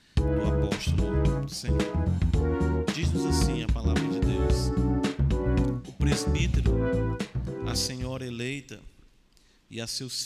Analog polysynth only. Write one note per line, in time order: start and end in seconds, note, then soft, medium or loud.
0.17 0.63 D#4 loud
0.17 0.64 E4 medium
0.17 0.64 G#4 medium
0.17 0.64 B4 loud
0.98 1.37 D#4 medium
0.98 1.37 E4 medium
0.98 1.37 G#4 medium
0.98 1.38 B4 loud
1.67 2.04 D#4 medium
1.67 2.04 E4 medium
1.67 2.04 G#4 medium
1.67 2.04 B4 medium
2.33 2.80 C#4 medium
2.33 2.80 F4 medium
2.33 2.80 F#4 medium
2.33 2.41 A4 medium
2.40 2.83 A#4 loud
3.14 3.54 C#4 medium
3.14 3.54 F4 medium
3.14 3.54 F#4 medium
3.14 3.54 A#4 loud
3.83 4.20 C#4 medium
3.83 4.20 F4 medium
3.83 4.20 F#4 medium
3.83 4.20 A#4 medium
4.22 5.09 C#4 medium
4.22 5.10 D4 medium
4.22 5.10 F#4 medium
4.22 5.10 A4 loud
5.30 5.70 C#4 medium
5.30 5.70 D4 medium
5.30 5.70 F#4 medium
5.30 5.70 B4 loud
6.00 6.36 C#4 medium
6.00 6.36 D4 medium
6.00 6.37 F#4 medium
6.00 6.37 A4 medium
6.65 7.12 C4 loud
6.65 7.12 E4 medium
6.65 7.12 G4 medium
6.65 6.73 A#4 medium
6.73 7.16 B4 loud
7.47 7.86 C4 loud
7.47 7.86 E4 medium
7.47 7.86 G4 medium
7.47 7.86 B4 loud
8.16 8.52 C4 medium
8.16 8.53 E4 medium
8.16 8.53 G4 medium
8.16 8.28 B4 medium
8.28 8.54 A4 medium
8.55 8.69 B4 medium
8.70 8.96 C5 medium